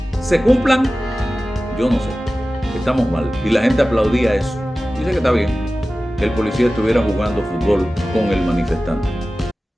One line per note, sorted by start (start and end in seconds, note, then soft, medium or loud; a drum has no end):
0.00 0.11 G1 medium
0.13 0.46 F1 loud
0.13 0.87 C4 loud
0.13 kick loud
0.13 closed hi-hat medium
0.13 cowbell medium
0.31 0.45 A#3 medium
0.31 0.45 D#4 medium
0.31 0.45 G4 medium
0.31 0.45 A#4 medium
0.49 0.66 G1 medium
0.49 0.67 G#3 medium
0.49 0.77 C4 medium
0.49 0.67 C4 medium
0.49 0.77 F4 medium
0.49 0.67 F4 medium
0.49 0.78 G#4 medium
0.49 0.68 G#4 medium
0.49 0.77 C5 medium
0.49 kick medium
0.49 closed hi-hat medium
0.67 closed hi-hat medium
0.84 1.18 F1 medium
0.84 1.87 G#3 loud
0.84 1.41 A#3 loud
0.84 1.87 C4 loud
0.84 1.87 F4 loud
0.84 1.87 G#4 loud
0.84 kick loud
0.84 cross-stick loud
0.84 closed hi-hat loud
0.84 cowbell medium
1.18 1.56 G1 loud
1.18 1.38 G#3 medium
1.18 1.39 C4 medium
1.18 1.39 F4 medium
1.18 1.39 G#4 medium
1.18 kick medium
1.18 cross-stick medium
1.18 closed hi-hat medium
1.39 1.94 G#3 loud
1.39 closed hi-hat soft
1.56 1.89 F1 loud
1.56 kick loud
1.56 closed hi-hat medium
1.56 cowbell medium
1.91 2.08 G#1 medium
1.91 2.10 G#3 medium
1.91 2.10 C4 medium
1.91 2.67 C4 loud
1.91 2.09 F4 medium
1.91 2.09 G#4 medium
1.91 kick medium
1.91 closed hi-hat medium
2.10 2.24 G#3 soft
2.10 2.24 C4 medium
2.10 2.24 F4 medium
2.10 2.23 G#4 medium
2.10 closed hi-hat soft
2.26 2.60 C2 medium
2.26 kick loud
2.26 cross-stick loud
2.26 closed hi-hat medium
2.26 cowbell medium
2.62 2.95 A#1 medium
2.62 2.81 G#3 medium
2.62 2.84 A#3 medium
2.62 2.81 C4 loud
2.62 2.81 F4 medium
2.62 2.82 G#4 loud
2.62 kick medium
2.62 open hi-hat medium
2.82 5.13 C4 loud
2.82 closed hi-hat soft
2.98 3.31 C2 loud
2.98 kick loud
2.98 closed hi-hat medium
2.98 cowbell medium
3.33 3.50 C#2 medium
3.33 3.52 G3 medium
3.33 3.52 C4 medium
3.33 3.52 D#4 medium
3.33 3.52 G4 medium
3.33 kick medium
3.33 closed hi-hat medium
3.52 closed hi-hat soft
3.69 4.03 C2 medium
3.69 kick loud
3.69 cross-stick loud
3.69 closed hi-hat medium
3.69 cowbell medium
4.04 4.38 C2 medium
4.04 4.23 G3 medium
4.04 4.23 C4 medium
4.04 4.23 D#4 medium
4.04 4.24 G4 medium
4.04 kick medium
4.04 closed hi-hat medium
4.24 closed hi-hat soft
4.41 4.74 C3 loud
4.41 kick loud
4.41 closed hi-hat loud
4.41 cowbell medium
4.76 5.09 C2 medium
4.76 4.94 G3 medium
4.76 4.94 C4 medium
4.76 4.94 D#4 medium
4.76 4.93 G4 medium
4.76 kick medium
4.76 closed hi-hat medium
4.95 5.09 G3 soft
4.95 5.09 C4 soft
4.95 5.08 D#4 medium
4.95 5.08 G4 medium
4.95 closed hi-hat soft
5.12 5.45 D#2 medium
5.12 kick loud
5.12 cross-stick loud
5.12 closed hi-hat medium
5.12 cowbell medium
5.17 5.82 D#4 medium
5.47 5.81 G#1 loud
5.47 5.65 G3 medium
5.47 5.66 C4 medium
5.47 5.66 D#4 medium
5.47 5.66 G4 medium
5.47 kick medium
5.47 closed hi-hat medium
5.67 closed hi-hat soft
5.83 6.16 A#1 loud
5.83 kick loud
5.83 closed hi-hat medium
5.83 cowbell medium
5.88 6.23 F4 medium
6.18 6.36 C2 medium
6.18 6.37 F3 medium
6.18 6.37 A#3 medium
6.18 6.86 C4 medium
6.18 6.86 C#4 medium
6.18 6.37 C#4 medium
6.18 6.94 C#4 medium
6.18 6.86 F4 medium
6.18 6.37 F4 medium
6.18 6.86 C5 loud
6.18 kick medium
6.18 closed hi-hat medium
6.37 closed hi-hat soft
6.54 6.88 A#1 loud
6.54 kick loud
6.54 snare loud
6.54 closed hi-hat medium
6.54 cowbell medium
6.88 7.23 C2 medium
6.88 7.09 F3 medium
6.88 7.04 A#3 medium
6.88 7.09 A#3 medium
6.88 7.04 C#4 medium
6.88 7.09 C#4 medium
6.88 7.04 F4 medium
6.88 7.09 F4 medium
6.88 7.04 A#4 medium
6.88 kick medium
6.88 closed hi-hat medium
6.93 7.31 D#4 loud
7.09 closed hi-hat medium
7.25 7.43 A#1 medium
7.25 7.55 G#3 medium
7.25 7.55 C#4 medium
7.25 7.55 F4 medium
7.25 7.84 F4 loud
7.25 7.55 G#4 medium
7.25 kick loud
7.25 closed hi-hat loud
7.25 cowbell medium
7.45 muted clean electric guitar stroke medium
7.61 7.78 C#2 medium
7.61 7.80 F3 medium
7.61 7.90 A#3 medium
7.61 7.80 A#3 medium
7.61 7.90 C#4 medium
7.61 7.80 C#4 medium
7.61 7.90 F4 medium
7.61 7.80 F4 medium
7.61 7.90 A#4 medium
7.61 kick medium
7.61 closed hi-hat medium
7.79 7.96 D#2 medium
7.79 closed hi-hat soft
7.96 8.30 F2 medium
7.96 8.48 F3 loud
7.96 8.47 A#3 loud
7.96 8.48 C#4 loud
7.96 8.48 F4 loud
7.96 kick loud
7.96 snare loud
7.96 closed hi-hat medium
7.96 cowbell medium
8.01 8.72 F4 loud
8.32 8.65 G1 medium
8.32 8.51 F3 medium
8.32 8.51 A#3 medium
8.32 8.51 C#4 medium
8.32 8.51 F4 loud
8.32 kick medium
8.32 open hi-hat medium
8.51 closed hi-hat medium
8.68 9.01 F1 loud
8.68 9.14 G#4 loud
8.68 kick loud
8.68 closed hi-hat medium
8.68 cowbell medium
9.03 9.21 G1 loud
9.03 9.23 F3 medium
9.03 9.23 G#3 medium
9.03 9.23 C4 medium
9.03 9.52 C4 medium
9.03 9.52 F4 medium
9.03 9.23 F4 medium
9.03 9.52 G#4 medium
9.03 9.52 C5 medium
9.03 kick medium
9.03 closed hi-hat medium
9.21 closed hi-hat soft
9.39 9.52 F1 medium
9.39 9.52 F4 loud
9.39 kick loud
9.39 snare loud
9.39 closed hi-hat medium
9.39 cowbell medium